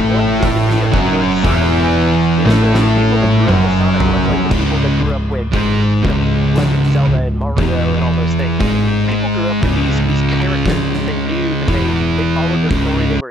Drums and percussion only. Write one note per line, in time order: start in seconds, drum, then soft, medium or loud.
0.43 kick loud
0.43 open hi-hat medium
0.70 snare soft
0.94 kick loud
1.44 kick loud
1.44 open hi-hat medium
2.49 snare medium
2.75 snare medium
3.24 high tom medium
3.49 mid tom medium
4.00 floor tom loud
4.26 floor tom medium
4.51 kick loud
4.51 crash loud
5.53 kick medium
5.53 open hi-hat soft
6.05 kick loud
6.56 snare loud
6.56 open hi-hat medium
6.83 snare soft
7.58 kick loud
7.58 open hi-hat medium
8.60 kick loud
8.60 open hi-hat medium
9.63 kick medium
9.63 open hi-hat medium
10.66 kick loud
10.66 snare loud
10.66 open hi-hat medium
10.94 snare soft
11.68 kick loud
11.68 open hi-hat medium
12.71 kick loud
12.71 open hi-hat medium